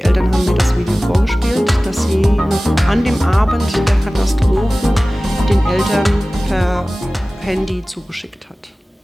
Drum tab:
HH |x-oxx-oxx-oxxxox|x-oxx-oxx-oxxxox|x-oxx-oxx-oxxxox|x-oxxxoxx-oxxxox|
CP |----x-------x---|----x------xx---|----x-------x---|----x------xx---|
BD |o---o---o---o---|o---o---o---o---|o---o---o---o---|o---o---o---o---|